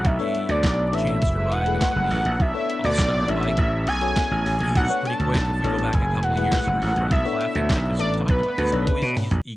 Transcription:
<<
  \new Staff \with { instrumentName = "Analog synth lead" } { \time 4/4 \key b \dorian \tempo 4 = 102 e''8. d''8. e''4 fis''4. | e''8. d''8. e''4 gis''4. | fis''8 a''4. gis''8 fis''4. | e''4. d''8 b'4. r8 | }
  \new Staff \with { instrumentName = "FM electric piano" } { \time 4/4 \key b \dorian r16 <b d' a' cis''>8. r8 <b d' a' cis''>8 r8. <a e' gis' b'>4 r16 | r16 <b d' a' cis''>8. r8 <b d' a' cis''>8 r8. <b fis' a' cis''>4 r16 | r16 <b d' a' cis''>8. r8 <b d' a' cis''>8 r8. <a e' gis' b'>4 r16 | r16 <b d' a' cis''>8. r8 <b d' a' e''>8 r8. <b d' a' cis''>4 r16 | }
  \new Staff \with { instrumentName = "Analog synth pad" } { \time 4/4 \key b \dorian <a b d'>2 <fis a e' gis' b'>2 | <a b d'>2 <fis a cis'>2 | <b d'>2 <fis a e' gis' b'>2 | <a b d'>1 | }
  \new Staff \with { instrumentName = "Slap bass" } { \clef bass \time 4/4 \key b \dorian b,,16 r8 d,16 b,,8 a,,8 fis,,8 e,,8 r16 fis,,16 a,,16 ais,,16 | b,,16 r8 d,16 b,,8 a,,8 a,,8 b,,8 r16 a,,16 a,,16 ais,,16 | b,,16 r8 d,16 b,,8 a,,8 fis,,8 e,,8 r16 fis,,16 a,,16 ais,,16 | b,,16 r8 d,16 b,,8 a,,8 b,,16 r16 d,16 b,,16 r16 b,16 r16 ais,,16 | }
  \new DrumStaff \with { instrumentName = "Drums" } \drummode { \time 4/4 <hh bd>8 hh16 hh16 <hc hh bd sn>8 hh16 hh16 <hh bd>8 hh16 hh16 <hc hh bd sn>8 hho16 hh16 | <hh bd>8 hh16 hh16 <hc hh bd sn>8 hh16 hh16 <hh bd>8 hh16 hh16 <hc hh bd sn>8 hho16 hh16 | <hh bd>8 hh16 hh16 <hc hh bd sn>8 hh16 hh16 <hh bd>8 hh16 hh16 <hc hh bd sn>8 hho16 hh16 | <hh bd>8 hh16 hh16 <hc hh bd sn>8 hh16 hh16 <hh bd>16 hh16 hh16 hh16 <hh bd tommh>16 hh16 <hho toml>16 <hh tomfh>16 | }
>>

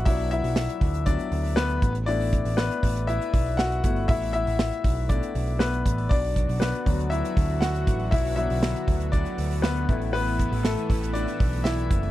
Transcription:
<<
  \new Staff \with { instrumentName = "Grand piano" } { \time 4/4 \key a \dorian \tempo 4 = 119 <e' e''>8 <e' e''>4. d''4 <b b'>8. r16 | <d' d''>4 <b b'>4 <e' e''>4 <fis' fis''>4 | <e' e''>8 <e' e''>4. <d' d''>4 <b b'>8. r16 | <d' d''>4 <b b'>4 <e' e''>4 <fis' fis''>4 |
<e' e''>8 <e' e''>4. <d' d''>4 <b b'>8. r16 | <b b'>4 <a a'>4 <d' d''>4 <e' e''>4 | }
  \new Staff \with { instrumentName = "Grand piano" } { \time 4/4 \key a \dorian <fis b d'>8 r4. <fis b d'>8 r4. | <a b e'>8 r2. <a b e'>8~ | <a b e'>4 r4 <a b e'>8 r4. | r4. <fis b d'>4. r4 |
r8 <fis b d'>4. r4. <a b e'>8~ | <a b e'>4 r2. | }
  \new Staff \with { instrumentName = "Analog synth pad" } { \clef bass \time 4/4 \key a \dorian << { r1 | r1 | r1 | <d fis fis'>1~ |
<d fis fis'>2.~ <d fis fis'>8 <a, e e'>8~ | <a, e e'>1 | } \\ { r1 | r1 | r1 | b1~ |
b1~ | b1 | } >> }
  \new Staff \with { instrumentName = "Picked electric bass" } { \clef bass \time 4/4 \key a \dorian b,,8. b,,8 r16 d,8. r16 d,4 a,,8~ | a,,8. a,,8 r16 a,,8. r16 b,,4 g,,8 | a,,8. a,,8 r16 b,,8. r16 b,,4 a,,8 | b,,8. b,,8 r16 d,8. r16 d,4 a,,8 |
b,,8. b,,8 r16 d,8. r16 d,4 a,,8~ | a,,8. a,,8 r16 a,,8. r16 b,,4 fis,,8 | }
  \new DrumStaff \with { instrumentName = "Drums" } \drummode { \time 4/4 <hho hhp bd>16 <hho hhp>16 <hho hhp>16 <hho hhp>16 <hho hhp sn>16 <hho hhp>16 <hho hhp bd>16 <hho hhp>16 <hho hhp bd>16 <hho hhp>16 <hho hhp>16 <hho hhp>16 <hho hhp sn>16 <hho hhp>16 <hho hhp bd>16 <hho hhp>16 | <hho hhp>16 <hho hhp>16 <hho hhp bd>16 <hho hhp>16 <hho hhp sn>16 <hho hhp>16 <hho hhp bd>16 <hho hhp>16 <hho hhp>16 hhp16 <hho hhp bd>16 hho16 <hho hhp sn>16 hhp16 <hho hhp bd>16 hho16 | <hho hhp bd>16 <hho hhp>16 <hho hhp>16 <hho hhp>16 <hho hhp sn>16 hhp16 <hho hhp bd>16 hho16 <hho hhp bd>16 hhp16 <hho hhp>16 hho16 <hho hhp sn>16 hhp16 <hho hhp bd>16 hho16 | <hho hhp bd>16 <hho hhp>16 <hho hhp bd>16 <hho hhp>16 <hho hhp sn>16 <hho hhp>16 <hho hhp bd>16 <hho hhp>16 <hho hhp>16 hhp16 <hho hhp bd>16 hho16 <hho hhp sn>16 hhp16 <hho hhp bd>16 hho16 |
<hho hhp bd>16 <hho hhp>16 <hho hhp>16 <hho hhp>16 <hho hhp sn>16 <hho hhp>16 <hho hhp bd>16 <hho hhp>16 <hho hhp bd>16 <hho hhp>16 <hho hhp>16 <hho hhp>16 <hho hhp sn>16 hhp16 <hho hhp bd>16 hho16 | <hho hhp>16 <hho hhp>16 <hho hhp bd>16 <hho hhp>16 <hho hhp sn>16 <hho hhp>16 <hho hhp bd>16 <hho hhp>16 <hho hhp>16 <hho hhp>16 <hho hhp bd>16 <hho hhp>16 <hho hhp sn>16 hhp16 <hho hhp bd>16 hho16 | }
>>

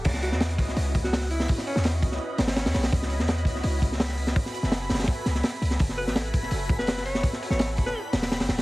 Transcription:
<<
  \new Staff \with { instrumentName = "Synth texture" } { \time 4/4 \key cis \minor \tempo 4 = 167 b''1~ | b''1~ | b''1~ | b''1~ |
b''1~ | b''1 | }
  \new Staff \with { instrumentName = "Alto saxophone" } { \time 4/4 \key cis \minor r8 fis'16 fis'16 r4. r16 fis'8. e'8 | r8 cis'8 r4. r16 cis'4 r16 | r1 | r1 |
r8 b'16 b'16 r4. r16 b'8. cis''8 | r8. cis''8 r8 b'16 r2 | }
  \new Staff \with { instrumentName = "808-style bass" } { \clef bass \time 4/4 \key cis \minor cis,8. e,8. cis,8 cis,2 | r8. e,8. cis,8 r8 gis,,8. e,16 b,,8 | cis,8. e,8. cis,8 cis,2 | r8. fis,,8. fis,,8 r8 cis,8 r8 cis,8 |
fis,,8. a,,8. fis,,8 fis,,2 | r8. a,,8. fis,,8 r8 e,,8. g,,16 d,,8 | }
  \new DrumStaff \with { instrumentName = "Drums" } \drummode { \time 4/4 <cymc hho bd>16 sn16 hho16 sn16 <hho sn>16 hh16 <hho bd>16 sn16 hho8 <hho bd>16 sn16 <hho sn>16 sn16 hho16 sn16 | <hho bd>16 sn16 hho16 sn16 <hho sn>8 <hho bd>16 sn16 r8 <hho sn>16 <hho sn>16 <hho sn>16 <hho sn>16 <hho sn>16 <hho sn>16 | <hho bd>16 sn16 hho16 sn16 <hho sn>16 hh16 <hho bd>16 sn16 hho8 <hho bd>16 sn16 <hho sn>16 sn16 hho16 sn16 | <hho bd>16 sn16 hho16 sn16 <hho sn>8 <hho sn>32 <hho sn>32 <hho sn>32 <hho sn>32 <hho bd>8 <hho sn>16 sn16 <hho sn>8 hho16 sn16 |
<hho bd>16 sn16 hho16 sn16 <hho sn>16 hh16 <hho bd>16 sn16 hho8 <hho bd>16 sn16 <hho sn>16 sn16 hho16 sn16 | <hho bd>16 sn16 hho16 sn16 <hho sn>8 <hho bd>16 sn16 r8 <hho sn>16 <hho sn>16 <hho sn>16 <hho sn>16 <hho sn>16 <hho sn>16 | }
>>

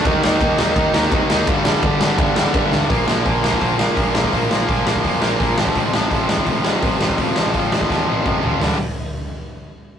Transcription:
<<
  \new Staff \with { instrumentName = "Distorted electric guitar" } { \clef bass \time 4/4 \key bes \major \tempo 4 = 168 <ees bes ees'>8 <ees bes ees'>8 <ees bes ees'>8 <ees bes ees'>8 <ees bes ees'>8 <ees bes ees'>8 <ees bes ees'>8 <ees bes ees'>8 | <g, d g>8 <g, d g>8 <g, d g>8 <g, d g>8 <g, d g>8 <g, d g>8 <g, d g>8 <g, d g>8 | <bes, f bes>8 <bes, f bes>8 <bes, f bes>8 <bes, f bes>8 <bes, f bes>8 <bes, f bes>8 <bes, f bes>8 <bes, f bes>8 | <bes, f bes>8 <bes, f bes>8 <bes, f bes>8 <bes, f bes>8 <bes, f bes>8 <bes, f bes>8 <bes, f bes>8 <f, c f>8 |
<f, c f>8 <f, c f>8 <f, c f>8 <f, c f>8 <f, c f>8 <f, c f>8 <f, c f>8 <f, c f>8 | <f, c f>8 <f, c f>8 <f, c f>8 <f, c f>8 <f, c f>8 <f, c f>8 <f, c f>8 <f, c f>8 | <g, d g>8 r2. r8 | }
  \new Staff \with { instrumentName = "Distorted electric guitar" } { \clef bass \time 4/4 \key bes \major <ees bes ees'>8 <ees bes ees'>8 <ees bes ees'>8 <ees bes ees'>8 <ees bes ees'>8 <ees bes ees'>8 <ees bes ees'>8 <ees bes ees'>8 | <g, d g>8 <g, d g>8 <g, d g>8 <g, d g>8 <g, d g>8 <g, d g>8 <g, d g>8 <g, d g>8 | <bes, f bes>8 <bes, f bes>8 <bes, f bes>8 <bes, f bes>8 <bes, f bes>8 <bes, f bes>8 <bes, f bes>8 <bes, f bes>8 | <bes, f bes>8 <bes, f bes>8 <bes, f bes>8 <bes, f bes>8 <bes, f bes>8 <bes, f bes>8 <bes, f bes>8 <f, c f>8 |
<f, c f>8 <f, c f>8 <f, c f>8 <f, c f>8 <f, c f>8 <f, c f>8 <f, c f>8 <f, c f>8 | <f, c f>8 <f, c f>8 <f, c f>8 <f, c f>8 <f, c f>8 <f, c f>8 <f, c f>8 <f, c f>8 | <g, d g>8 r2. r8 | }
  \new Staff \with { instrumentName = "Picked electric bass" } { \clef bass \time 4/4 \key bes \major ees,8 ees,8 ees,8 ees,8 ees,8 ees,8 c8 ees,8 | g,,4 g,,4 g,,8 g,,8 g,,8 d,8 | bes,,8 bes,,8 bes,,8 bes,,8 bes,,4 bes,,8 bes,,8 | bes,,8 bes,,8 bes,,8 bes,,8 f,8 bes,,8 bes,,8 a,,8 |
a,,8 a,,8 a,,8 a,,8 a,,4 a,,8 a,,8 | a,,8 a,,8 a,,8 a,,8 ees,8 a,,8 a,,8 a,,8 | g,,8 r2. r8 | }
  \new DrumStaff \with { instrumentName = "Drums" } \drummode { \time 4/4 <bd cymr>8 sn8 <bd cymr>8 sn8 <bd cymr>8 sn8 <bd cymr>8 sn8 | <bd cymr>8 sn8 <bd cymr>8 sn8 <bd cymr>8 sn8 <bd cymr>8 sn8 | <hho bd>8 sn8 <hho bd>8 sn16 bd16 <hho bd>8 sn8 <hho bd>8 sn16 bd16 | <hho bd>8 sn8 <hho bd>8 sn16 bd16 <hho bd>8 sn8 <hho bd>8 sn16 bd16 |
<hho bd>8 sn8 <hho bd>8 sn16 bd16 <hho bd>8 sn8 <hho bd>8 sn16 bd16 | <hho bd>8 sn8 <hho bd>8 sn16 bd16 <bd sn>4 <bd toml>8 tomfh8 | <hho sn tomfh>4 r4 r4 r4 | }
>>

